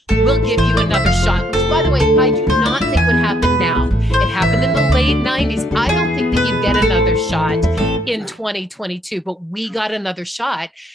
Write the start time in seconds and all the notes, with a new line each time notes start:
0.09 A1 A3 A4
0.27 E4 A4 C5
0.42 E4 A4 C5
0.57 A1 E3 C5
0.74 E4 A4 C5 D5
0.89 C2 E4 A4 C5
0.94 E5
1.05 F1 F3 F5
1.22 F4 A4 C5
1.37 F4 A4 C5
1.53 F1 C3 A4
1.69 F4 A4 C5
1.85 C#2 F4 A4 C5
2.00 D2 D3 A4
2.15 D4 E4 F4
2.32 D4 E4 F4
2.47 D2 A3 C5
2.65 D4 E4 F4 D5
2.80 A1 D4 E4 F4 E5
2.95 E2 E3 G#5
3.11 B3 E4 G#4
3.28 B3 E4 G#4
3.42 E2 B2 B4
3.59 B3 E4 G#4
3.75 B1 B3 E4 G#4
3.91 A1 A3
4.10 E4 A4 C5
4.24 E4 A4 C5
4.40 A1 E3 E5
4.58 E4 A4 C5
4.73 C#2 E4 A4 C5 E5
4.89 D2 D3 D5
5.07 D4 F#4 A4
5.23 D4 F#4 A4
5.38 D2 A3
5.57 D4 F#4 A4
5.71 D2 D4 F#4 A4
5.86 E2 E3 G#4
6.04 B3 E4 G#4
6.19 B3 E4 G#4
6.32 E2 B2
6.37 B4
6.51 B3 E4 G#4
6.65 B1 B3 E4 G#4
6.74 B4
6.81 A1 A3 A4
6.99 E4 A4 C5
7.14 E4 A4 C5
7.29 A1 E3
7.49 E4 A4 C5
7.63 E2 E4 A4 C5 E5
7.77 A1 A2 E3 A3 C4 E4 A4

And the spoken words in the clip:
we'll give you another shot, which by the way, I do not think would happen now. It happened right. in the late 90s. I don't think that you'd get another shot in 2022, but we got another shot.